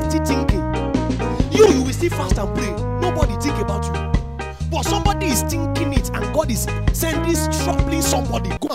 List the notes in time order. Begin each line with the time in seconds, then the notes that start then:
Already playing: D#4
0.03 D#2, closed hi-hat, cabasa
0.29 A#3 C#4 D#4 G4 A#4 D#5, closed hi-hat, cabasa
0.48 B1 D#4, muted clean electric guitar stroke, kick, cross-stick, closed hi-hat, cabasa
0.74 A#3 C#4 D#4 G4 A#4 D#5, closed hi-hat, cabasa
0.94 A#1 D#4, snare, cabasa
1.09 snare
1.19 A#3 B3 D#4 G4 A#4 D#5, cabasa
1.40 G1 C#4, kick, snare, cabasa
1.55 snare
1.65 D#2 A#3 D#4 G4 A#4 D#5, cabasa
1.70 snare
1.85 G#1, crash, cabasa
2.12 F#3 G#4 B4 D#5, closed hi-hat, cabasa
2.31 A#1 G#3, muted clean electric guitar stroke, kick, cross-stick, closed hi-hat, cabasa
2.57 G#4 B4 D#5, closed hi-hat, cabasa
2.77 G#1 B3, closed hi-hat, cabasa
3.02 G#4 B4 D#5, closed hi-hat, cabasa
3.22 F#1 A#3, kick, cross-stick, closed hi-hat, cabasa
3.48 A#1 G#4 B4 D#5, closed hi-hat, cabasa
3.68 D#2, closed hi-hat, cabasa
3.94 G4 A#4 D#5, closed hi-hat, cabasa
4.14 C#2, muted clean electric guitar stroke, kick, cross-stick, closed hi-hat, cabasa
4.39 G4 A#4 D#5, closed hi-hat, cabasa
4.60 D#2, closed hi-hat, cabasa
4.85 B1 E4 G4 A#4 D#5, closed hi-hat, cabasa
5.05 C#2 D#4, kick, cross-stick, closed hi-hat, cabasa
5.31 D#2 G4 A#4 D#5, closed hi-hat, cabasa
5.51 G#1 C#4, closed hi-hat, cabasa
5.76 G#4 B4 D#5, closed hi-hat, cabasa
5.95 A#1 B3, muted clean electric guitar stroke, kick, cross-stick, closed hi-hat, cabasa
6.22 G#4 B4 D#5, closed hi-hat, cabasa
6.35 G3
6.42 B1 G#3, closed hi-hat, cabasa
6.68 G#1 G#4 B4 D#5, closed hi-hat, cabasa
6.87 A#1, kick, cross-stick, closed hi-hat, cabasa
7.13 A#1 E4 G#4 B4 D#5, closed hi-hat, cabasa
7.32 D#2 D#4, closed hi-hat, cabasa
7.59 C#4 G4 A#4 D#5, closed hi-hat, cabasa
7.78 C#2, muted clean electric guitar stroke, kick, cross-stick, closed hi-hat, cabasa
8.04 D#2 G4 A#4 D#5, closed hi-hat, cabasa
8.24 A#1 A#3, closed hi-hat, cabasa
8.51 G4 A#4 D#5, closed hi-hat, cabasa